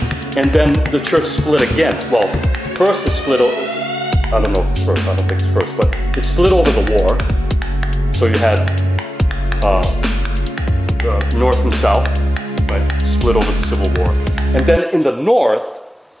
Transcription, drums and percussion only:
0.02 low conga
0.11 finger snap, closed hi-hat, muted conga
0.22 closed hi-hat
0.32 closed hi-hat
0.43 finger snap, kick, muted conga
0.53 kick
0.65 high conga
0.75 kick, closed hi-hat
0.85 finger snap, muted conga
1.07 finger snap, closed hi-hat
1.17 closed hi-hat, muted conga
1.38 closed hi-hat, high conga
1.59 snare, closed hi-hat, muted conga
1.70 low conga
1.80 closed hi-hat
1.91 finger snap, closed hi-hat, muted conga
2.01 closed hi-hat
2.22 finger snap
2.33 muted conga, high conga
2.43 kick, closed hi-hat
2.55 finger snap
2.65 muted conga
2.76 finger snap, closed hi-hat
2.86 closed hi-hat
3.07 kick, closed hi-hat, muted conga, high conga
4.13 kick, closed hi-hat
4.24 finger snap
4.45 finger snap, closed hi-hat
4.55 closed hi-hat
4.76 open hi-hat
4.97 snare, closed hi-hat
5.18 closed hi-hat
5.29 finger snap, closed hi-hat
5.39 closed hi-hat
5.61 finger snap
5.82 kick, closed hi-hat
5.93 finger snap
6.14 finger snap, closed hi-hat
6.24 closed hi-hat
6.45 kick, open hi-hat
6.66 snare, closed hi-hat
6.87 finger snap, closed hi-hat
6.99 closed hi-hat
7.09 closed hi-hat
7.20 finger snap, kick
7.30 kick
7.51 kick, closed hi-hat
7.62 finger snap
7.83 finger snap, closed hi-hat
7.93 closed hi-hat
8.14 open hi-hat
8.35 snare, closed hi-hat
8.56 closed hi-hat
8.68 finger snap, closed hi-hat
8.78 closed hi-hat
8.99 finger snap
9.20 kick, closed hi-hat
9.31 finger snap
9.52 finger snap, closed hi-hat
9.62 closed hi-hat
9.83 kick, open hi-hat
10.04 snare, closed hi-hat
10.25 finger snap, closed hi-hat
10.37 closed hi-hat
10.46 closed hi-hat
10.58 finger snap, kick
10.68 kick
10.89 kick, closed hi-hat
11.00 finger snap
11.21 finger snap, closed hi-hat
11.31 closed hi-hat
11.52 open hi-hat
11.73 snare, closed hi-hat
11.94 closed hi-hat
12.06 finger snap, closed hi-hat
12.15 closed hi-hat
12.37 finger snap
12.58 kick, closed hi-hat
12.69 finger snap
12.90 finger snap, closed hi-hat
13.00 closed hi-hat
13.21 kick, open hi-hat
13.42 snare, closed hi-hat
13.63 finger snap, closed hi-hat
13.75 closed hi-hat
13.84 closed hi-hat
13.96 finger snap, kick
14.06 kick
14.27 kick, closed hi-hat
14.38 finger snap
14.59 finger snap, closed hi-hat
14.69 closed hi-hat

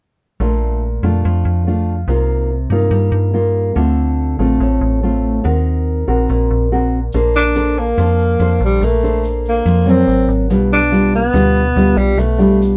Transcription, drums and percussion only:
7.13 shaker
7.34 shaker
7.56 shaker
7.77 shaker
7.98 shaker
8.19 shaker
8.39 shaker
8.61 shaker
8.82 shaker
9.04 shaker
9.24 shaker
9.46 shaker
9.66 shaker
9.87 shaker
10.09 shaker
10.30 shaker
10.51 shaker
10.72 shaker
10.93 shaker
11.14 shaker
11.35 shaker
11.56 shaker
11.77 shaker
11.97 shaker
12.19 shaker
12.40 shaker
12.62 shaker

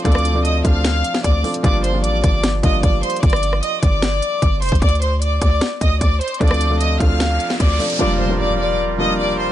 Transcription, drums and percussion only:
0.05 kick, closed hi-hat
0.12 cross-stick, closed hi-hat
0.18 closed hi-hat
0.25 closed hi-hat
0.45 closed hi-hat
0.65 kick, closed hi-hat
0.84 snare, closed hi-hat
1.04 closed hi-hat
1.14 snare
1.24 kick, closed hi-hat
1.44 closed hi-hat, open hi-hat
1.54 closed hi-hat
1.64 kick, closed hi-hat
1.84 closed hi-hat
2.04 closed hi-hat
2.24 kick, closed hi-hat
2.44 snare, closed hi-hat
2.63 kick, closed hi-hat
2.83 kick, closed hi-hat
3.03 closed hi-hat
3.10 closed hi-hat
3.16 closed hi-hat
3.23 kick, closed hi-hat
3.30 cross-stick, closed hi-hat
3.36 closed hi-hat
3.43 closed hi-hat
3.53 cross-stick
3.63 closed hi-hat
3.83 kick, closed hi-hat
4.02 snare, closed hi-hat
4.22 closed hi-hat
4.42 kick, closed hi-hat
4.62 closed hi-hat, open hi-hat
4.69 kick, closed hi-hat
4.75 closed hi-hat
4.82 kick, closed hi-hat
4.89 closed hi-hat
4.95 closed hi-hat
5.02 closed hi-hat
5.22 closed hi-hat
5.42 kick, closed hi-hat
5.61 snare, closed hi-hat
5.81 kick, closed hi-hat
6.01 kick, closed hi-hat
6.21 closed hi-hat
6.28 closed hi-hat
6.34 closed hi-hat
6.41 kick, closed hi-hat
6.47 cross-stick, closed hi-hat
6.54 closed hi-hat
6.61 closed hi-hat
6.81 closed hi-hat
7.00 kick, closed hi-hat
7.20 snare, closed hi-hat
7.40 closed hi-hat
7.50 snare
7.60 kick, closed hi-hat
7.80 closed hi-hat, open hi-hat
7.90 closed hi-hat

